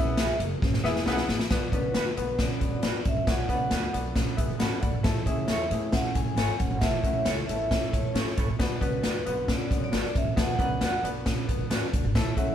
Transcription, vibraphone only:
0.00 0.37 E5 loud
1.75 2.42 B4 medium
2.41 2.74 D5 medium
2.76 3.05 D5 medium
3.08 3.30 E5 medium
3.30 3.52 F#5 loud
3.53 3.93 F#5 medium
5.28 5.96 E5 medium
5.93 6.16 F#5 medium
6.15 6.35 G#5 loud
6.37 6.60 G#5 loud
6.59 6.82 F#5 medium
6.81 7.02 E5 loud
7.03 7.27 E5 medium
7.25 7.49 C#5 medium
7.46 7.93 E5 medium
7.92 8.34 C#5 medium
8.82 9.50 B4 medium
9.50 9.76 D5 medium
9.76 9.82 C#5 medium
9.84 10.17 D5 medium
10.17 10.39 E5 medium
10.39 10.59 F#5 loud
10.62 11.02 F#5 medium
12.37 12.55 E5 medium

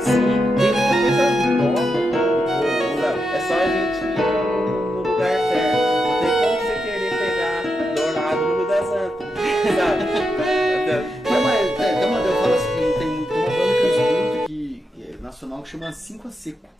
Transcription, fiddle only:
0.58 0.74 C#5 loud
0.74 0.94 G#5 loud
0.93 1.10 A#5 loud
1.09 1.42 G#5 loud
2.47 2.63 F#5 medium
2.63 2.82 D#5 medium
2.80 2.96 C#5 medium
2.98 3.14 A#4 medium
3.15 4.15 F#4 loud
5.22 6.22 F#5 loud
6.24 6.45 F#5 medium
6.43 6.59 E5 medium
6.61 8.11 A#4 loud
9.36 9.71 G#4 medium
9.69 10.02 F#4 medium
10.05 10.22 G#4 medium
10.20 10.37 F#4 medium
10.39 10.88 F#4 loud
11.25 11.74 C#5 loud
11.78 12.14 F#5 medium
12.13 12.78 C#5 medium
12.79 13.29 B4 medium
13.31 13.47 A4 medium
13.48 14.46 B4 loud

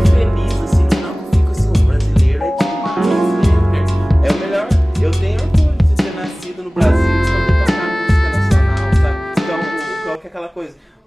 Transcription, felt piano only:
0.00 2.94 F#3 medium
0.00 6.80 G3 medium
0.00 2.95 G#3 medium
0.00 2.97 A#3 medium
0.00 2.99 C#4 medium
0.00 3.10 E4 medium
0.00 3.01 F4 medium
0.00 6.84 C#5 medium
2.97 6.33 F#3 medium
2.97 6.35 G#3 medium
3.04 6.37 A#3 medium
3.04 6.38 C#4 medium
3.10 3.13 E4 medium
3.17 6.43 F4 medium
6.76 10.13 F3 medium
6.76 10.15 G3 medium
6.83 10.15 A3 medium
6.83 10.15 C4 medium
6.90 10.15 E4 medium

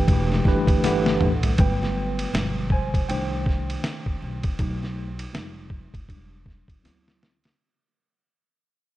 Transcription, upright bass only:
0.08 0.41 E1 loud
0.45 0.65 G1 medium
0.68 0.81 D2 loud
0.84 1.16 G1 loud
1.21 1.54 A1 medium
1.59 2.24 G1 loud
2.34 2.99 G1 loud
3.09 3.74 C2 medium
4.22 4.41 B1 medium
4.59 5.24 B1 loud
5.34 5.86 F1 loud
5.94 6.07 G1 medium
6.09 6.61 E1 medium
6.69 6.81 G1 medium
6.84 7.49 D2 medium

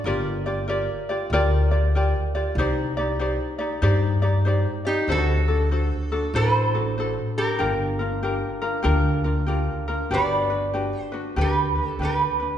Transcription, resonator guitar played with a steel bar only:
4.87 5.08 D#4 medium
4.87 5.09 G4 medium
5.11 6.32 F#4 medium
5.11 6.35 A4 medium
6.36 7.34 A4 medium
6.36 7.41 C5 loud
7.38 9.45 G4 medium
7.38 9.45 A#4 medium
10.14 11.34 B4 medium
10.14 11.01 D5 medium
11.01 11.42 C5 medium
11.41 11.98 G4 medium
11.41 11.90 B4 medium
11.90 12.03 A4 medium
12.03 12.58 G4 medium
12.03 12.58 B4 medium

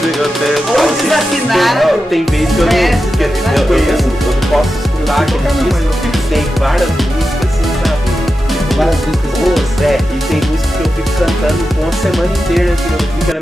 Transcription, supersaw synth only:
0.14 0.51 G#4 medium
0.14 0.51 C#5 loud
0.56 0.76 G#4 medium
0.56 0.76 C#5 loud
0.78 0.98 G#4 medium
0.78 0.98 C#5 loud
0.99 1.19 G#4 medium
0.99 1.19 C#5 loud
1.21 1.40 G#4 medium
1.21 1.41 C#5 loud
2.28 2.66 A4 medium
2.28 2.66 C#5 loud
2.71 2.90 G#4 medium
2.71 2.90 B4 medium
2.92 3.11 F#4 medium
2.92 3.11 A4 medium
3.14 3.33 A4 medium
3.14 3.33 C#5 medium
3.35 3.63 A4 medium
3.35 3.63 C#5 loud
3.67 3.96 C#5 medium
3.67 3.96 E5 loud
3.99 4.37 A4 medium
3.99 4.37 C#5 loud
4.42 4.61 G#4 medium
4.42 4.61 B4 medium
4.64 4.83 F#4 medium
4.64 4.83 A4 medium
4.85 5.04 A4 medium
4.85 5.04 C#5 medium
5.06 5.35 A4 medium
5.06 5.35 C#5 loud
5.38 5.67 C#5 medium
5.38 5.67 E5 loud
5.71 6.09 B4 medium
5.71 6.09 D5 loud
6.14 6.33 E4 medium
6.14 6.33 C#5 medium
6.35 6.54 G#4 medium
6.35 6.54 B4 medium
6.56 6.75 B4 medium
6.56 6.75 D5 loud
6.78 7.06 G#4 medium
6.78 7.06 E5 loud
7.10 7.38 D5 medium
7.10 7.38 F#5 loud
7.42 7.80 G#4 medium
7.42 7.80 E5 loud
7.85 8.04 B4 medium
7.85 8.04 D5 medium
8.07 8.25 E4 medium
8.07 8.25 C#5 medium
8.28 8.47 G#4 medium
8.28 8.47 E5 loud
8.49 8.78 B4 medium
8.49 8.78 D5 loud
8.82 9.10 G#4 medium
8.82 9.10 B4 loud
9.14 9.51 A4 medium
9.14 9.51 C#5 loud
9.57 9.75 G#4 medium
9.57 9.75 B4 medium
9.78 9.97 F#4 medium
9.78 9.97 A4 medium
9.99 10.18 A4 medium
9.99 10.18 C#5 medium
10.21 10.49 A4 medium
10.21 10.49 C#5 loud
10.53 10.81 C#5 medium
10.53 10.81 E5 loud
10.85 11.23 A4 medium
10.85 11.23 C#5 loud
11.28 11.47 G#4 medium
11.28 11.47 B4 medium
11.49 11.68 F#4 medium
11.49 11.68 A4 medium
11.71 11.90 A4 medium
11.71 11.90 C#5 medium
11.92 12.20 A4 medium
11.92 12.20 C#5 loud
12.24 12.53 C#5 medium
12.24 12.53 E5 loud
12.56 12.94 C#5 medium
12.56 12.94 F5 loud
12.99 13.18 F4 medium
12.99 13.18 D5 medium
13.21 13.32 F4 medium
13.21 13.32 C#5 medium

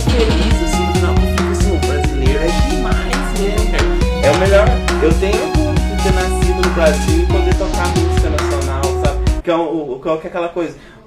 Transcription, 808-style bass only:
0.07 0.28 A#1 loud
0.29 0.50 A#1 loud
0.51 0.74 D#1 loud
0.73 0.94 D#2 loud
0.95 1.16 D#2 loud
1.17 1.59 D#2 loud
1.60 2.02 D#2 loud
2.04 2.25 A#1 loud
2.26 2.58 D#1 loud
2.59 2.91 D#1 loud
2.92 3.55 D#1 loud
3.58 3.79 D#1 loud
3.79 4.00 D#1 loud
4.01 4.25 B1 loud
4.23 4.36 B2 loud
4.34 4.45 B1 loud
4.45 4.66 B1 loud
4.67 5.09 B1 loud
5.11 5.32 B1 loud
5.55 5.76 F#2 loud
5.76 6.08 B1 loud
6.09 6.41 B1 loud
6.42 7.05 B1 loud
7.08 7.29 B1 loud
7.30 7.51 B1 loud
7.52 7.75 D#1 loud
7.74 7.94 D#2 loud
7.95 8.16 D#2 loud
8.17 9.01 D#2 loud
9.05 9.26 A#1 loud
9.27 9.41 D#1 loud

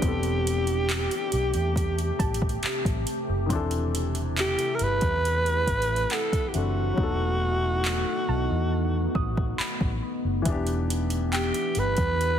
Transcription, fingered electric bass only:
0.02 1.07 E1 loud
1.33 1.51 B1 medium
1.55 2.10 E2 loud
2.20 2.57 A1 medium
2.64 muted fingered electric bass stroke soft
2.85 3.04 A1 medium
3.29 3.50 F#1 medium
3.50 4.55 E1 loud
4.81 4.99 G1 loud
5.02 5.69 E2 loud
5.67 6.04 A1 medium
6.55 6.92 F#1 medium
6.98 8.03 E1 loud
8.29 8.47 B1 medium
8.51 9.06 E2 loud
9.15 9.52 A1 medium
9.59 muted fingered electric bass stroke soft
9.81 9.99 A1 medium
10.24 10.43 F#1 medium
10.46 11.50 E1 loud
11.76 11.95 G1 medium
11.98 12.38 E2 loud

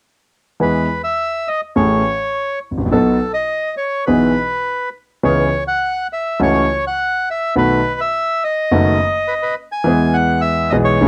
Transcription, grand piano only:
0.60 0.85 E2 medium
0.60 0.85 E3 medium
0.60 0.85 G#3 soft
0.60 0.85 B3 soft
0.60 0.85 G#4 medium
1.76 2.00 A1 medium
1.76 2.00 A2 medium
1.76 2.00 E3 soft
1.76 2.00 A3 soft
1.76 2.00 C#4 soft
1.76 2.01 G#4 medium
2.71 2.78 G#1 soft
2.77 2.85 A1 soft
2.85 2.92 A#1 medium
2.91 3.16 B1 medium
2.91 3.16 B2 medium
2.91 3.16 F#3 medium
2.91 3.16 B3 soft
2.91 3.17 D#4 soft
2.91 3.17 A4 medium
4.07 4.32 B1 medium
4.07 4.32 B2 medium
4.07 4.32 E3 medium
4.07 4.32 B3 soft
4.07 4.32 D#4 soft
4.07 4.32 G#4 medium
5.23 5.47 C#2 medium
5.23 5.47 C#3 medium
5.23 5.47 E3 medium
5.23 5.47 B3 medium
5.23 5.47 C#4 soft
5.23 5.48 G#4 medium
6.40 6.64 C#2 medium
6.40 6.63 C#3 medium
6.40 6.63 E3 soft
6.40 6.64 A3 medium
6.40 6.63 C#4 soft
6.40 6.64 F#4 medium
7.56 7.79 B1 medium
7.56 7.79 B2 medium
7.56 7.79 D#3 medium
7.56 7.79 A3 medium
7.56 7.79 B3 medium
7.56 7.79 F#4 medium
8.71 8.95 F#1 medium
8.71 8.95 F#2 medium
8.71 8.95 D#3 medium
8.71 8.95 A3 medium
8.71 8.95 B3 medium
8.71 8.95 F#4 medium
9.84 10.69 E2 medium
9.84 10.68 E3 medium
9.84 10.68 G#3 medium
9.84 10.69 B3 medium
9.84 10.70 G#4 medium
10.72 10.97 B1 medium
10.72 10.97 B2 medium
10.72 10.97 E3 medium
10.72 10.97 G#3 medium
10.72 10.97 B3 medium
10.72 10.97 G#4 medium
11.01 11.08 A1 medium
11.01 11.08 A2 medium
11.01 11.08 E3 medium
11.01 11.08 A3 medium
11.01 11.08 C#4 medium
11.01 11.08 G#4 medium

